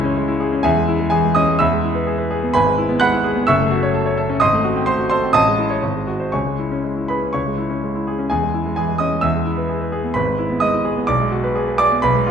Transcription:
Already playing: C#2 G#3 E4 C#5 G#5 C#6
0.04 C#4
0.17 G#3
0.28 E4
0.40 G#4
0.52 C#4
0.63 E2 G#4 E5 G#5
0.76 G#3
0.88 E4
0.99 G#3
1.10 E3 G#4 G#5
1.24 G#3
1.35 C#4 D#5 D#6
1.48 G#3
1.59 E2 E5 B5 E6
1.72 G#3
1.84 E4
1.95 B4
2.07 G#4
2.18 B4
2.31 G#4
2.43 B3
2.54 G#1 B4 G#5 B5
2.66 G#3
2.78 E4
2.89 B3
3.00 G#3 F#5 B5 F#6
3.13 E4
3.24 G#4
3.35 B3
3.47 F#1 E5 C#6 E6
3.59 A3
3.71 F#4
3.83 C#5
3.94 A4
4.06 C#5
4.18 A4
4.29 C#4
4.40 G#1 D#5 C6 D#6
4.53 A3
4.64 F#4
4.76 C4
4.86 A3 C5 C6
4.99 F#4
5.10 A4 C5 C6
5.22 C4
5.33 A1 D#5 A5 D#6
5.47 G#3
5.58 E4
5.70 C#5
5.82 G#1
5.95 G#3
6.07 F#4
6.20 C5
6.32 C#2 C#5 G#5 C#6
6.46 G#3
6.59 E4
6.71 C#4
6.84 G#3
6.97 E4
7.08 G#4 B4 B5
7.22 C#4
7.33 C#2 C#5 C#6
7.46 G#3
7.58 E4
7.70 C#4
7.83 G#3
7.95 E4
8.07 G#4
8.19 C#4
8.30 E2 G#4 G#5
8.43 G#3
8.54 E4
8.66 G#3
8.76 E3 G#4 G#5
8.88 G#3
8.98 C#4 D#5 D#6
9.12 G#3
9.21 E2 E5 E6
9.34 G#3
9.46 E4
9.57 B4
9.69 G#4
9.81 B4
9.92 G#4
10.04 B3
10.14 G#1 B4 B5
10.27 G#3
10.39 E4
10.50 B3
10.60 G#3 D#5 D#6
10.73 E4
10.85 G#4
10.97 B3
11.07 B1 D5 D6
11.20 G#3
11.32 F#4
11.44 B4
11.55 G#4
11.68 B4
11.78 G#4 D5 D6
11.92 B3
12.02 B1 B4 B5
12.15 G#3
12.27 F4

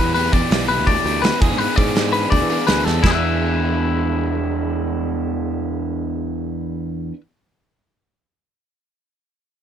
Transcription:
Already playing: E2 B3 E4 G4 B4
0.00 E3
0.14 E3 B3 E4 G4 B4, open hi-hat
0.33 E2 B3 E4 G4 D5, kick, open hi-hat
0.51 B1 E3 B3 E4 G4, snare, open hi-hat
0.68 B1 B3 E4 G4 B4, open hi-hat
0.78 D2
0.87 D2 D5, kick, open hi-hat
1.05 D2 B3 E4 G4, open hi-hat
1.22 D2 E3 B3 E4 B4, snare, open hi-hat
1.26 G4
1.41 E2 E3 B3 D4 G#4, kick, open hi-hat
1.50 G#2
1.58 E3 B3 D4 G#4 B4, open hi-hat
1.76 G#2 B3 D4 G#4 D5, kick, open hi-hat
1.95 E3 B3 D4 G#4, snare, open hi-hat
2.13 B3 D4 G#4 B4, open hi-hat
2.30 D2 D5, kick, open hi-hat
2.42 E3
2.49 B3 D4 G#4, open hi-hat
2.66 D2 E3 B3 D4 G#4 B4, snare, open hi-hat
2.85 E2 A4, snare
3.02 E2 E3 B3 D4 E4, kick, snare, china
3.06 G#4
3.11 B4 E5

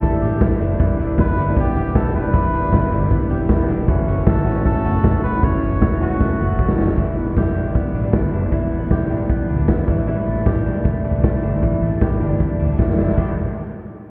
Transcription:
Already playing: E3 G3 D4 E4 G4 A4
0.03 A3, kick, hi-hat pedal, open hi-hat
0.22 A1 G4, hi-hat pedal, open hi-hat
0.40 E3 G3 A3 D4 E4, kick, snare, hi-hat pedal, open hi-hat
0.60 F#1 G3 D4 E4, hi-hat pedal, open hi-hat
0.79 E1 E2 B2 E3 G3 D4 E4 G4 B4, kick, hi-hat pedal, open hi-hat
0.98 E1 E3 G3 D4 E4, hi-hat pedal, open hi-hat
1.18 F#1 E3 G3 B3 D4 E4 B4, kick, snare, hi-hat pedal, open hi-hat
1.37 G1 E3 G3 D4 E4, hi-hat pedal, open hi-hat
1.56 B3 G4, kick, hi-hat pedal, open hi-hat
1.75 E1 G4, hi-hat pedal, open hi-hat
1.95 E3 G3 B3 D4 E4 A4, kick, snare, hi-hat pedal, open hi-hat
2.14 E1 E3 G3 D4 E4 B4, hi-hat pedal, open hi-hat
2.33 E1 E2 B2 E3 G3 D4 E4, kick, hi-hat pedal, open hi-hat
2.53 E1 E3 G3 D4 E4, hi-hat pedal, open hi-hat
2.72 G1 E3 G3 B3 D4 E4, kick, snare, hi-hat pedal, open hi-hat
2.91 G1 E3 G3 D4 E4, hi-hat pedal, open hi-hat
3.10 B3, kick, hi-hat pedal, open hi-hat
3.30 E1 G4, hi-hat pedal, open hi-hat
3.49 E3 G3 B3 D4 E4, kick, snare, hi-hat pedal, open hi-hat
3.68 E1 E3 G3 D4 E4, hi-hat pedal, open hi-hat
3.87 F#1 F#2 C#3 E3 A3 C#4 E4 F#4 A4, kick, hi-hat pedal, open hi-hat
4.07 F#1 A3 C#4 F#4, hi-hat pedal, open hi-hat
4.11 E3
4.26 G1 E3 A3 C#4 F#4 A4, kick, snare, hi-hat pedal, open hi-hat
4.46 A1 E3 A3 C#4 F#4, hi-hat pedal, open hi-hat
4.65 A3 A4, kick, hi-hat pedal, open hi-hat
4.85 F#1 F#4, hi-hat pedal, open hi-hat
5.03 E1 E3 A3 C#4 F#4, kick, snare, hi-hat pedal, open hi-hat
5.23 E1 E3 A3 C#4 F#4 B4, hi-hat pedal, open hi-hat
5.42 F#1 F#2 C#3 E3 A3 C#4 F#4 C#5, kick, hi-hat pedal, open hi-hat
5.61 F#1 E3 A3 C#4 F#4, hi-hat pedal, open hi-hat
5.80 E1 E3 A3 C#4 F#4, kick, snare, hi-hat pedal, open hi-hat
5.99 E1 E3 A3 C#4 F#4, hi-hat pedal, open hi-hat
6.21 A3, kick, snare
6.40 F#1 F#4
6.58 E3 A3 C#4 F#4, kick
6.68 snare
6.77 F#1 E3 A3 C#4 F#4, snare
6.88 snare
6.97 E1 E2 B2 E3 G3 D4 E4, kick, closed hi-hat
7.16 E1 E3 G3 B3 D4 E4, open hi-hat
7.36 F#1 E3 G3 D4 E4 G4, kick, snare, closed hi-hat
7.54 E1 E3 G3 D4 E4, open hi-hat
7.75 B1 B3, kick, closed hi-hat
7.94 A1 D4, open hi-hat
8.13 G1 E3 G3 B3 D4 E4, kick, snare, closed hi-hat
8.32 F#1 E3 G3 D4 E4, open hi-hat
8.51 E1 E2 B2 E3 G3 D4 E4, kick, closed hi-hat
8.71 E1 E3 G3 B3 D4 E4, open hi-hat
8.90 B1 E3 G3 D4 E4 G4, kick, snare, closed hi-hat
9.10 A1 E3 G3 D4 E4, open hi-hat
9.29 B1 B3, kick, closed hi-hat
9.49 D2 D4, open hi-hat
9.68 E2 E3 G3 B3 D4 E4, kick, snare, closed hi-hat
9.88 A1 E3 G3 D4 E4, kick, open hi-hat
10.07 A2 E3 G3 D4 E4, closed hi-hat
10.26 A1 G3 A3 D4 E4, open hi-hat
10.46 A1 E3 G3 D4 E4 G4, kick, snare, closed hi-hat
10.64 B1 G3 D4 E4, open hi-hat
10.84 E2 A3, kick, closed hi-hat
11.04 C#2 D4, open hi-hat
11.22 B1 E3 G3 A3 D4 E4, kick, snare, closed hi-hat
11.42 G1 G3 D4 E4, open hi-hat
11.61 A1 A2 E3 G3 D4 E4, kick, closed hi-hat
11.80 A1 G3 A3 D4 E4, open hi-hat
12.00 A1 E3 G3 D4 E4 G4, kick, snare, closed hi-hat
12.20 G1 G3 D4 E4, open hi-hat
12.40 E2 A3, kick, closed hi-hat
12.59 D2 D4, open hi-hat
12.79 F#2 E3 G3 A3 D4 E4, kick, snare
12.89 snare
12.98 F#1 G3 D4 E4, snare
13.08 snare
13.17 E1 E2 B2 E3 G3 B3 D4 E4 G4, kick, crash

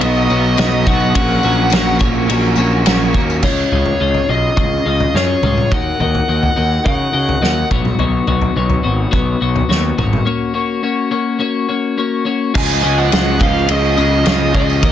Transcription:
0.01 B1 B2 F#3 B3 D#4 F#4 C#5 D#5, ride bell
0.16 tambourine
0.30 B1 B2 F#3 B3 D#4 F#4 C#5, tambourine
0.44 tambourine
0.57 B1 B2 F#3 B3 D#4 F#4 C#5, snare, ride bell, tambourine
0.86 B1 B2 F#3 B3 D#4 F#4 C#5 F#5, kick, tambourine
1.00 tambourine
1.15 A#1 A#2 F#3 A#3 C#4 F#4 C#5, kick, ride bell
1.28 tambourine
1.43 A#1 A#2 F#3 A#3 C#4 F#4 C#5, tambourine
1.70 A#1 A#2 F#3 A#3 C#4 F#4 C#5, snare, ride bell, tambourine
1.85 tambourine
1.99 A#1 A#2 F#3 A#3 C#4 F#4 C#5, kick, tambourine
2.13 tambourine
2.27 A#1 A#2 F#3 A#3 C#4 F#4 C#5, ride bell, tambourine
2.31 C#4
2.42 tambourine
2.56 A#1 A#2 F#3 A#3 C#4 F#4 C#5, tambourine
2.71 tambourine
2.86 A#1 A#2 F#3 A#3 C#4 F#4 C#5, snare, ride bell, tambourine
3.01 tambourine
3.14 D#2 A#2 F#3 A#3 C#4 F#4 C#5, kick
3.30 tambourine
3.42 C#2 C#4 F4 G#4 C#5 D#5, kick, floor tom, crash
3.71 C#2 C#4 F4 G#4 D#5, floor tom
3.86 floor tom
4.00 C#2 C#4 F4 G#4 D#5
4.14 floor tom
4.28 B1 C#4 F4 G#4 D#5
4.56 C#2 C#4 F4 G#4 D#5, kick, floor tom
4.85 C#2 C#4 F4 G#4 D#5
5.00 floor tom
5.14 F#2 C#4 F4 G#4 C#5 D#5, snare
5.42 C#2 C#4 F4 G#4 D#5, floor tom, mid tom
5.57 mid tom
5.71 D#2 D#4 F#4 A#4 D#5 F#5, kick, floor tom
6.00 D#2 D#4 F#4 A#4 D#5, floor tom
6.15 floor tom
6.28 D#2 D#4 F#4 A#4 D#5
6.43 floor tom
6.56 D#2 D#4 F#4 A#4 D#5
6.84 C#3 D#4 F#4 A#4 D#5 F#5, kick, floor tom
7.13 C#3 D#4 F#4 A#4 D#5
7.29 floor tom
7.41 D#2 D#4 F#4 A#4 D#5, snare
7.71 B1 B3 D#4 F#4 C#5, kick, floor tom, mid tom
7.85 mid tom
7.99 B1 B3 D#4 F#4 C#5, floor tom
8.27 B1 B3 D#4 F#4 C#5, floor tom
8.42 floor tom
8.56 B1 B3 D#4 F#4 C#5
8.70 floor tom
8.83 G#1 B3 D#4 F#4 C#5
9.11 B1 B3 D#4 F#4 C#5, kick, floor tom
9.41 B1 B3 D#4 F#4 C#5
9.56 floor tom
9.69 D#2 B3 D#4 F#4 C#5, snare
9.97 G#1 B3 D#4 F#4 C#5, floor tom, mid tom
10.13 mid tom
10.25 A#3 C#4 F#4 C#5
10.54 A#3 C#4 F#4 C#5
10.83 A#3 C#4 F#4 C#5
11.11 A#3 C#4 F#4 C#5
11.39 A#3 C#4 F#4 C#5
11.68 A#3 C#4 F#4 C#5
11.97 A#3 C#4 F#4 C#5
12.25 A#3 C#4 F#4 C#5
12.54 C#2 C#3 F3 G#3 C#4 F4 G#4 D#5 G#5, kick, crash, tambourine
12.82 C#2 C#3 F3 G#3 C#4 F4 G#4 D#5, tambourine
12.98 F#5, tambourine
13.11 C#2 C#3 F3 G#3 C#4 F4 G#4 D#5, snare, ride bell, tambourine
13.39 C#3 F3 G#3 C#4 F4 G#4 D#5 F5, kick, tambourine
13.54 tambourine
13.68 C#2 C#3 F3 G#3 C#4 F4 G#4 D#5, ride bell
13.83 tambourine
13.96 C#2 C#3 F3 G#3 C#4 F4 G#4 D#5, tambourine
14.13 tambourine
14.25 C#2 C#3 F3 G#3 C#4 F4 G#4 D#5, snare, ride bell, tambourine
14.53 C#2 C#3 F3 G#3 C#4 F4 G#4 D#5, kick, tambourine
14.70 tambourine
14.81 D#2 D#3 F#3 A#3 D#4 F#4 A#4 D#5, kick, ride bell

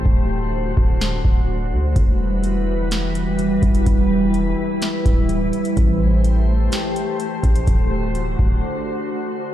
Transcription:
Already playing: A3 C5
0.06 D1 D3 F#4, kick
0.77 D1, kick
1.01 snare
1.25 D1, kick
1.72 D2
1.96 E1 E3 G3 F#4 B4, kick, closed hi-hat
2.44 closed hi-hat
2.91 snare, closed hi-hat
3.15 closed hi-hat
3.39 closed hi-hat
3.62 E1, kick, closed hi-hat
3.75 closed hi-hat
3.86 E1 E4, kick, closed hi-hat
4.34 closed hi-hat
4.82 snare, closed hi-hat
5.06 D1, kick, closed hi-hat
5.29 closed hi-hat
5.53 closed hi-hat
5.65 closed hi-hat
5.77 A1 A3 G4 C5, kick, closed hi-hat
6.24 closed hi-hat
6.72 snare, closed hi-hat
6.96 closed hi-hat
7.20 closed hi-hat
7.43 A1, kick, closed hi-hat
7.56 closed hi-hat
7.67 D1 D3 F#4, kick, closed hi-hat
8.15 closed hi-hat
8.39 D1, kick

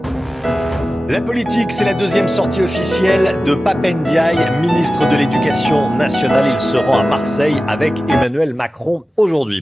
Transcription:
Already playing: B1 B2 D#3 B3 B4 D#5 F#5
0.44 E1 E2 G#4 B4 E5
0.79 E3 G#3 B3
1.13 E1 E2
1.46 E3 G#3 B3 G#5
1.78 E1 E2 F#5
2.11 E3 G#3 B3 A4 C#5 E5
2.43 E1 E2
2.75 F#3 A3 E4 D#5
2.91 B4
3.07 E1 E2 F#4 A4 C#5
3.42 F#3 A3 E4
3.74 E1 E2
4.05 F#3 A3 E4 E5
4.33 A1
4.37 A2 B4 D#5 F#5
4.68 F#3 B3 D#4 A5
4.85 G#5
5.01 A1 A2 B4 D#5 F#5
5.33 F#3 B3 D#4 A5
5.50 F#5
5.65 A1 A2 G#5
5.98 F#3 B3 D#4
6.14 F#5
6.29 G#1 G#2 G#4 B4 E5
6.63 G#3 B3 E4
6.76 D#5
6.92 G#1 G#2 G#4 B4 E5
7.23 G#3 B3 E4
7.53 G#1 G#2
7.82 G#3 B3 E4
8.10 E1 E2 C#5 E5 G#5

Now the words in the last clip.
La politique, c'est la deuxième sortie officielle de Papendiaï, ministre de l'Éducation nationale. Il se rend à Marseille avec Emmanuel Macron aujourd'hui.